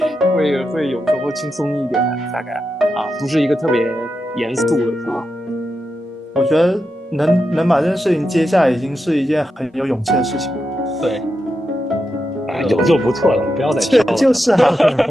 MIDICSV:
0, 0, Header, 1, 2, 480
1, 0, Start_track
1, 0, Tempo, 874636
1, 1079, Time_signature, 3, 2, 24, 8
1, 3003, Tempo, 924499
1, 5403, Tempo, 896861
1, 7614, End_track
2, 0, Start_track
2, 0, Title_t, "Felt piano"
2, 0, Program_c, 0, 0
2, 0, Control_c, 0, 64, 127
2, 0, Note_on_c, 0, 47, 62
2, 0, Note_on_c, 0, 71, 86
2, 5, Note_on_c, 0, 75, 77
2, 114, Note_on_c, 0, 73, 95
2, 125, Note_off_c, 0, 75, 0
2, 126, Note_on_c, 0, 54, 54
2, 589, Note_on_c, 0, 75, 96
2, 598, Note_off_c, 0, 73, 0
2, 1058, Note_off_c, 0, 47, 0
2, 1065, Note_on_c, 0, 78, 100
2, 1072, Note_off_c, 0, 75, 0
2, 1076, Note_on_c, 0, 47, 65
2, 1088, Control_c, 0, 64, 0
2, 1092, Note_off_c, 0, 71, 0
2, 1180, Control_c, 0, 64, 127
2, 1541, Note_on_c, 0, 75, 101
2, 1548, Note_off_c, 0, 78, 0
2, 1552, Note_on_c, 0, 56, 56
2, 1652, Note_off_c, 0, 54, 0
2, 2019, Note_on_c, 0, 71, 90
2, 2029, Note_off_c, 0, 75, 0
2, 2492, Note_off_c, 0, 47, 0
2, 2507, Note_off_c, 0, 71, 0
2, 2511, Note_on_c, 0, 70, 96
2, 2514, Note_off_c, 0, 56, 0
2, 2518, Note_on_c, 0, 46, 66
2, 2524, Control_c, 0, 64, 0
2, 2610, Control_c, 0, 64, 127
2, 3002, Note_on_c, 0, 58, 50
2, 3463, Note_on_c, 0, 73, 83
2, 3472, Note_off_c, 0, 70, 0
2, 3933, Note_off_c, 0, 46, 0
2, 3937, Note_on_c, 0, 75, 79
2, 3944, Note_on_c, 0, 46, 54
2, 3947, Note_off_c, 0, 73, 0
2, 3962, Control_c, 0, 64, 0
2, 4055, Control_c, 0, 64, 127
2, 4435, Note_on_c, 0, 54, 44
2, 4531, Note_off_c, 0, 58, 0
2, 4912, Note_off_c, 0, 75, 0
2, 5379, Note_off_c, 0, 46, 0
2, 5394, Note_on_c, 0, 78, 94
2, 5403, Note_off_c, 0, 54, 0
2, 5404, Note_on_c, 0, 37, 64
2, 5413, Control_c, 0, 64, 0
2, 5493, Control_c, 0, 64, 127
2, 5525, Note_on_c, 0, 61, 49
2, 5646, Note_on_c, 0, 56, 48
2, 5717, Note_off_c, 0, 61, 0
2, 5767, Note_on_c, 0, 61, 51
2, 5838, Note_off_c, 0, 56, 0
2, 5884, Note_on_c, 0, 64, 55
2, 5959, Note_off_c, 0, 61, 0
2, 6008, Note_on_c, 0, 63, 45
2, 6077, Note_off_c, 0, 64, 0
2, 6127, Note_off_c, 0, 63, 0
2, 6134, Note_on_c, 0, 64, 47
2, 6253, Note_on_c, 0, 61, 54
2, 6323, Note_off_c, 0, 64, 0
2, 6363, Note_off_c, 0, 78, 0
2, 6371, Note_on_c, 0, 76, 79
2, 6376, Note_on_c, 0, 44, 49
2, 6443, Note_off_c, 0, 61, 0
2, 6491, Note_on_c, 0, 61, 47
2, 6564, Note_off_c, 0, 44, 0
2, 6612, Note_on_c, 0, 56, 50
2, 6681, Note_off_c, 0, 61, 0
2, 6735, Note_on_c, 0, 61, 47
2, 6801, Note_off_c, 0, 56, 0
2, 6825, Note_off_c, 0, 37, 0
2, 6844, Note_on_c, 0, 71, 95
2, 6848, Note_off_c, 0, 76, 0
2, 6853, Note_on_c, 0, 37, 62
2, 6857, Control_c, 0, 64, 0
2, 6922, Note_off_c, 0, 61, 0
2, 6930, Control_c, 0, 64, 127
2, 6974, Note_on_c, 0, 56, 52
2, 7078, Note_on_c, 0, 73, 78
2, 7084, Note_off_c, 0, 71, 0
2, 7090, Note_on_c, 0, 44, 51
2, 7161, Note_off_c, 0, 56, 0
2, 7208, Note_on_c, 0, 61, 50
2, 7279, Note_off_c, 0, 44, 0
2, 7327, Note_on_c, 0, 64, 57
2, 7398, Note_off_c, 0, 61, 0
2, 7452, Note_on_c, 0, 63, 45
2, 7518, Note_off_c, 0, 64, 0
2, 7566, Note_on_c, 0, 64, 49
2, 7568, Note_off_c, 0, 63, 0
2, 7614, Note_off_c, 0, 37, 0
2, 7614, Note_off_c, 0, 64, 0
2, 7614, Note_off_c, 0, 73, 0
2, 7614, End_track
0, 0, End_of_file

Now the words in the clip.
会会有时候轻松一点，大概啊，不是一个特别严肃的书。我觉得能能把这件事情接下来，已经是一件很有勇气的事情了。对，啊，有就不错了，不要再这挑了。就是啊，